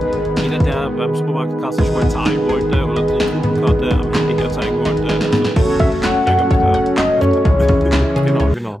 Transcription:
Already playing: D#3 G#3 B3 D#4 G#4 B4
0.01 closed hi-hat
0.13 G#1, closed hi-hat
0.25 G#1, closed hi-hat
0.36 G#1, snare, closed hi-hat
0.49 closed hi-hat
0.60 G#2, kick, closed hi-hat
0.72 closed hi-hat
1.78 G#1 D#3 G#3 B3 D#4 G#4 B4, kick, closed hi-hat, crash
2.02 G#1 B3, kick, closed hi-hat
2.14 G#1, closed hi-hat
2.25 G#1 D#4, snare, closed hi-hat
2.49 G#1 G#4, open hi-hat
2.61 G#1, closed hi-hat
2.73 G#1 B4, kick, closed hi-hat
2.96 G#1 D#5, closed hi-hat
3.08 G#1, closed hi-hat
3.20 G#1 G#3, snare, closed hi-hat
3.43 G#2 B3, closed hi-hat
3.55 closed hi-hat
3.67 G#1 G#3, kick, closed hi-hat
3.91 G#1 B3, kick, closed hi-hat
4.03 G#1, closed hi-hat
4.14 G#1 D#4, snare, clap, closed hi-hat
4.38 G#1 G#4, open hi-hat
4.50 G#1, closed hi-hat
4.62 G#1 B4, snare, closed hi-hat
4.85 G#1 D#5, snare, closed hi-hat
4.97 G#1, closed hi-hat
5.09 G#1 G#3, snare, closed hi-hat
5.21 snare
5.32 G#2 B3, snare, closed hi-hat
5.44 snare, closed hi-hat
5.56 F#1 F#3 A3 C#4 F#4 A4 C#5, kick, closed hi-hat, crash
5.68 F#1
5.80 C#4 E5, kick, closed hi-hat
5.92 F#1, closed hi-hat
6.03 F#1 F#4 F#5, snare, clap, closed hi-hat
6.27 F#2 A4 F#5, closed hi-hat
6.39 closed hi-hat
6.51 F#1 C#5, kick, closed hi-hat
6.63 F#2
6.74 F#1 F#5, closed hi-hat
6.86 closed hi-hat
6.98 F#1 D#5, snare, clap, closed hi-hat
7.21 F#2 C#4 C#5, closed hi-hat
7.33 closed hi-hat
7.45 C#2 E3 G#3 E4 G#4 C#5, kick, closed hi-hat
7.57 C#2
7.69 C#4, kick, closed hi-hat
7.81 C#2, closed hi-hat
7.92 C#2 E4, snare, clap, closed hi-hat
8.16 C#3 G#4, closed hi-hat
8.28 closed hi-hat
8.40 C#2 C#5, closed hi-hat

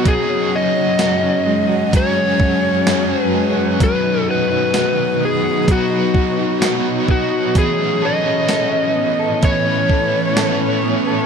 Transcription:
Already playing: F#3 B3 D#4 F#4
0.04 F#2 F#3 C#4 F#4 G#4, kick, closed hi-hat
0.08 G#4
0.29 C#4
0.52 F#4 D#5
0.76 C#4
0.99 F#4, snare, closed hi-hat, tambourine
1.23 C#4
1.46 G#3
1.69 F#4
1.92 F#3 C#4 F#4 G#4, kick, closed hi-hat
1.97 C#5
2.16 C#4
2.39 F#4, kick
2.63 C#4
2.86 F#3 C#4 F#4 G#4, snare, closed hi-hat, tambourine
3.10 C#4
3.22 B4
3.33 G#3
3.56 F#4
3.79 B2 D#3 F#3 B3 D#4 B4, kick, closed hi-hat
3.83 D#4 B4
4.03 D#4
4.26 F#4
4.31 B4
4.50 D#4
4.73 F#4, snare, closed hi-hat, tambourine
4.97 D#4
5.20 B3
5.25 G#4
5.43 F#4
5.67 F#3 B3 D#4 B4 C#5, kick, closed hi-hat
5.71 F#4
5.90 D#4
6.14 F#4, kick
6.37 D#4
6.60 F#3 B3 D#4 F#4 B4, snare, closed hi-hat, tambourine
6.85 D#4
7.08 B3 F#4, kick
7.31 F#4
7.54 A2 E3 A3 C#4 E4 B4, kick, closed hi-hat
7.59 G#4
7.79 C#4
8.02 C#4 E4 A4 B4 D#5
8.26 C#4
8.48 A4, snare, closed hi-hat, tambourine
8.72 C#4
8.96 B3
9.19 A4
9.41 E3 A3 C#4 E4 B4 C#5, kick, closed hi-hat
9.66 C#4
9.89 A4, kick
10.13 C#4
10.36 A3 C#4 E4 A4 B4, snare, closed hi-hat, tambourine
10.60 C#4
10.84 B3
11.07 A4

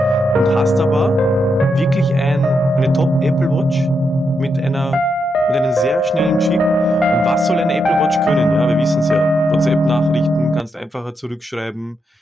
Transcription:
Already playing: G#2 C3 G3 C5 C#5 D#5 F5
0.35 G#2 G3 C4 A#4
1.18 C5
1.60 C3 C#3 F3 C#5
2.43 D#5
2.86 C#3 F3 C4
4.93 F5
5.35 D#5
5.77 C5
6.18 F3 G#3 D#4 C#5
6.60 D#5
7.02 F5
7.85 G5
8.27 D#3 G3 C#4 D#5
9.10 D#5
9.53 D#3 G3 C#4

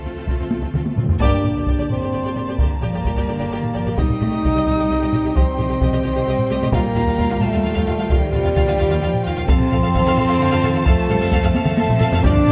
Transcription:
Already playing: F3 A3 F4 A4 C5
0.04 D2 C4 F4
0.12 D2 D3
0.18 D3 C4 F4
0.27 D2 D3 C4 F4, taiko
0.35 D2 D3
0.41 D3 C4 F4
0.50 D2 D3 C4 F4, taiko high
0.58 D2 D3
0.62 D3 C4 F4, taiko high
0.73 D2 D3 C4 F4, taiko mid
0.81 D3
0.86 D3, taiko high
0.96 D2 D3 C4 F4, taiko low-mid
1.04 D3
1.09 D2 D3 C4 F4, taiko low
1.20 G1 G3 A#3 D4 G4 D5 A5 D6, taiko
1.32 taiko low-mid
1.44 G1 G4 D5, taiko low-mid
1.55 G1 G4 D5
1.66 G1 G4 D5, taiko
1.78 G1 G4 D5
1.89 G1 C4 G4 D5 C6, taiko low-mid
2.01 G1 G4 D5
2.12 G1 G4 D5
2.23 G1 G4 D5
2.35 G1 G4 D5, taiko low-mid
2.47 G1 G4 D5
2.58 G1 D3 A#3 G4 D5 A#5, taiko
2.81 G1 F3 G4 D5, taiko low-mid
2.92 G1 G4 D5
3.04 G1 G3 G4 D5, taiko
3.16 G1 G4 D5
3.28 G1 D3 G4 D5
3.38 G1 G4 D5
3.50 G1 D#3 G4 D5
3.63 taiko low-mid
3.74 G1 F3 G4 D5
3.86 G1 G4 D5, taiko low-mid
3.97 C2 G3 C4 D#4 G4 D#5 G5 D#6, taiko
4.10 taiko low-mid
4.20 C2 A3 G4 D#5, taiko low-mid
4.32 C2 G4 D#5
4.43 C2 G3 G4 D#5, taiko
4.55 C2 G4 D#5
4.66 C2 G4 D#5, taiko low-mid
4.79 C2 G4 D#5
4.90 C2 G4 D#5
5.01 C2 G4 D#5
5.13 C2 G4 D#5, taiko low-mid
5.24 C2 G4 D#5
5.35 C2 F3 C4 G4 D#5 C6, taiko
5.59 C2 G4 D#5, taiko low-mid
5.70 C2 G4 D#5
5.81 C2 G4 D#5, taiko
5.92 C2 G4 D#5
6.04 C2 D#3 C4 G4 D#5 C6
6.16 C2 G4 D#5
6.27 C2 G3 G4 D#5
6.38 taiko low-mid
6.50 C2 A3 G4 D#5
6.61 C2 G4 D#5, taiko low-mid
6.71 D#2 A#2 F3 G3 A#3 F4 F5 A#5, taiko
6.83 taiko low-mid
6.95 D#2 F4 F5, taiko low-mid
7.06 D#2 F4 F5
7.17 D#2 F4 F5, taiko
7.29 D#2 F4 F5
7.41 D#2 A3 F4 F5 A5, taiko low-mid
7.52 D#2 F4 F5
7.64 D#2 F4 F5
7.74 D#2 F4 F5
7.87 D#2 F4 F5, taiko low-mid
7.98 D#2 F4 F5
8.10 D#2 D#3 G3 F4 F5 G5, taiko
8.32 D#2 C3 F4 F5, taiko low-mid
8.43 D#2 F4 F5
8.56 D#2 D3 F4 F5, taiko
8.67 D#2 F4 F5
8.79 D#2 D#3 F4 F5
8.90 D#2 F4 F5
9.02 D#2 F3 F4 F5
9.14 taiko low-mid
9.25 D#2 D#3 F4 F5
9.36 D#2 F4 F5, taiko low-mid
9.48 F2 C3 C4 A4 F5 A5 C6, taiko
9.60 taiko low-mid
9.71 F2 F3 A4 F5, taiko low-mid
9.83 F2 A4 F5
9.95 F2 D#3 A4 F5, taiko
10.06 F2 A4 F5
10.17 F2 F3 A4 F5, taiko low-mid
10.28 F2 A4 F5
10.39 F2 D3 A4 F5
10.51 F2 A4 F5
10.63 F2 D#3 A4 F5, taiko low-mid
10.74 F2 A4 F5
10.85 F2 F3 A3 A4 F5 A5, taiko
11.09 F2 G3 A4 F5, taiko low-mid
11.20 F2 A4 F5
11.31 F2 F3 A4 F5, taiko
11.43 F2 A4 F5
11.54 F2 A3 A4 F5 A5, taiko high
11.65 F2 A4 F5, taiko mid
11.77 F2 A4 F5, taiko high
11.89 taiko low-mid
11.99 F2 A4 F5, taiko low-mid
12.12 F2 A4 F5, taiko low
12.23 G2 D3 D4 G4 D5 A5 D6, taiko
12.35 taiko low-mid
12.47 G2 G4, taiko low-mid

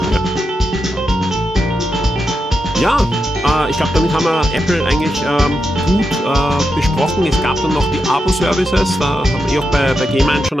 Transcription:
Already playing: C2 D4 F#4 A4 A#4
0.02 snare
0.11 F#1 D4 A4, kick, shekere
0.24 snare
0.36 F#4 G4, snare, shekere
0.49 A4
0.60 F#3, kick, shekere
0.73 C2 G4, snare
0.84 snare, shekere
0.97 C5
1.08 F#2 A#4, muted steel-string acoustic guitar stroke, kick, shekere
1.21 snare
1.31 A1 A4, shekere
1.55 A#1 A#2 F3 D4 F4 G4 A#4, kick, snare, shekere
1.70 A#4
1.80 G1 F4, shekere
1.92 A4, snare
2.04 A#1, muted steel-string acoustic guitar stroke, kick, shekere
2.16 G4, snare
2.27 D4 A4, snare, shekere
2.51 A#2 A#4, kick, shekere
2.64 G1, snare
2.75 C5, snare, shekere
2.88 A#4
2.98 A#2, kick, shekere
3.12 A4, snare
3.23 G#1 D4, shekere
3.35 F4 G4, snare
3.46 G1 G2 A#3 A4, kick, snare, shekere
3.70 F1 D4 A#4, snare, shekere
3.84 snare
3.94 G1 G3 A4, kick, shekere
4.09 snare
4.19 A#3 G4, snare, shekere
4.33 A4
4.42 D3, kick, snare, shekere
4.57 F1 G4, snare
4.67 snare, shekere
4.80 C5
4.90 G2 G3 A#4, kick, shekere
5.04 snare
5.15 D2 D4 A4, shekere
5.39 G1 G2 A#3 G4, kick, snare, shekere
5.52 A#4
5.63 F1 D4, shekere
5.76 A4, snare
5.87 G1 G3, kick, shekere
5.99 G4, snare
6.11 A#3 A4, snare, shekere
6.34 D3 A#4, kick, shekere
6.49 F1, snare
6.60 C5, snare, shekere
6.72 A#4
6.83 G2 D#3, kick, shekere
6.97 A4, snare
7.07 F1 F3, shekere
7.22 G4, snare
7.32 F#1 F#3 D4 F#4 A4, kick, snare, shekere
7.56 C2 A4 A#4, shekere
7.70 snare
7.79 F#1 D4 A4, kick, shekere
7.92 snare
8.04 F#4 G4, snare, shekere
8.19 A4
8.28 F#3, kick, shekere
8.40 C2 G4, snare
8.52 snare, shekere
8.66 C5
8.76 F#2 D4 A#4, kick, shekere
8.89 snare
9.00 A1 A4, shekere
9.24 A#1 A#2 D4 G4, kick, high tom, shekere
9.37 A#4, snare
9.48 G1 F4, kick, shekere
9.61 A4, high tom
9.72 A1 F3, kick, snare, shekere
9.83 G4, snare
9.96 D4 D5, snare, shekere
10.09 mid tom
10.19 D2 D3 C4 A#4, kick, snare, shekere
10.33 C2, snare
10.44 C5, mid tom, shekere

